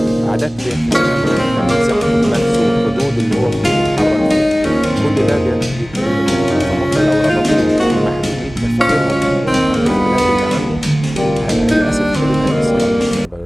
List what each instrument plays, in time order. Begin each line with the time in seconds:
Already playing: trombone C#3, grand piano F3 A#3 D#4 G#4 C5, tenor saxophone A#3
0.06 upright bass A#1, open hi-hat
0.39 closed hi-hat
0.58 muted upright bass stroke, snare, open hi-hat
0.70 upright bass D#2, ride
0.91 grand piano F3 A#3 D#4 G#4 C5, trombone F3, kick, ride
0.95 tenor saxophone C#4
1.03 upright bass C#2, hi-hat pedal
1.15 snare
1.22 grand piano F3 A#3 D#4 G#4 C5, trombone F3, tenor saxophone C#4, snare
1.36 upright bass A#1, trombone D#3, tenor saxophone C4, ride
1.55 trombone C#3, grand piano F#3 C4 F4 A#4 C#5, tenor saxophone A#3
1.69 upright bass F2, trombone C#3, tenor saxophone A#3, hi-hat pedal, ride
1.89 trombone C3, tenor saxophone G#3, ride
2.01 upright bass D#2, trombone C#3, tenor saxophone A#3, ride
2.21 trombone C3, tenor saxophone G#3, snare
2.33 upright bass C#2, trombone C#3, grand piano F#3 F4 A#4 C5 C#5, tenor saxophone A#3, snare, hi-hat pedal, ride
2.54 kick, ride
2.66 upright bass C2
2.98 upright bass A#1, hi-hat pedal, ride
3.19 kick, ride
3.31 upright bass G#1, grand piano D#3 G#3 C#4 F#4 A#4, ride
3.52 ride
3.63 upright bass C#2, trombone G#3, tenor saxophone F4, snare, hi-hat pedal, ride
3.85 kick, ride
3.96 upright bass D#2, trombone G#3, tenor saxophone D#4, ride
4.17 grand piano F#3 C4 F4 A#4 C#5
4.30 upright bass F2, trombone G#3, tenor saxophone D#4, hi-hat pedal, ride
4.51 muted upright bass stroke, ride
4.63 upright bass D#2, grand piano F3 A#3 D#4 G#4 C5, trombone F3, tenor saxophone C#4, ride
4.83 trombone D#3, tenor saxophone C4, kick, ride
4.96 upright bass G#2, hi-hat pedal
5.16 grand piano F3 A#3 D#4 G#4 C5, ride
5.28 upright bass F2, ride
5.49 kick
5.60 upright bass C3, hi-hat pedal, ride
5.82 muted upright bass stroke
5.93 upright bass G#2, trombone F3, tenor saxophone C#4, ride
6.14 kick
6.26 upright bass F#2, grand piano C3 F#3 F4 A#4 C#5, hi-hat pedal, ride
6.48 trombone F#3, tenor saxophone D#4, ride
6.58 upright bass F2, trombone F3, ride
6.63 tenor saxophone C#4
6.91 upright bass C#2, hi-hat pedal, ride
6.95 trombone G#3, tenor saxophone D#4
7.12 ride
7.24 upright bass D#2, trombone G#3, ride
7.29 tenor saxophone F4
7.44 tenor saxophone D#4, snare, ride
7.49 trombone G#3
7.56 upright bass F2, grand piano F3 A#3 D#4 G#4 C5, hi-hat pedal
7.68 snare
7.78 trombone A#3, tenor saxophone F#4, snare, ride
7.89 upright bass C#2, trombone G#3, tenor saxophone F4, ride
8.23 upright bass C2, snare, hi-hat pedal, ride
8.43 kick
8.56 upright bass A#1, ride
8.79 trombone F3, tenor saxophone C#4
8.88 upright bass C#2, grand piano G#3 C#4 F#4 C5 D#5, hi-hat pedal, ride
9.10 trombone F3, tenor saxophone C#4, ride
9.21 upright bass C2, ride
9.43 trombone D#3
9.47 tenor saxophone C4
9.54 upright bass D#2, hi-hat pedal, ride
9.74 trombone C#3, tenor saxophone A#3, ride
9.86 upright bass G2, trombone D3, grand piano G3 D4 D#4 F4 B4, tenor saxophone B3, ride
10.18 upright bass E2, grand piano G3 B3 D4 F4 B4, hi-hat pedal, ride
10.38 ride
10.51 upright bass D#2, snare, ride
10.71 kick
10.83 upright bass D2, hi-hat pedal, ride
11.03 snare, ride
11.16 upright bass C2, grand piano G3 C4 F4 A#4 D5, ride
11.36 ride
11.48 upright bass A#1, grand piano F3 A#3 D#4 A4 C5, hi-hat pedal, ride
11.69 trombone G3, tenor saxophone D#4, ride
11.81 upright bass D#2, trombone G3, tenor saxophone D4
12.13 upright bass D2, trombone D#3, tenor saxophone C4, hi-hat pedal, ride
12.34 kick, ride
12.46 upright bass C2, grand piano G#3 C#4 F#4 B4 D#5, ride
12.50 trombone D3, tenor saxophone A#3
12.66 grand piano G3 C4 F4 A#4 D5, muted upright bass stroke
12.77 upright bass A1, hi-hat pedal, ride
13.00 snare, ride
13.11 upright bass G1, ride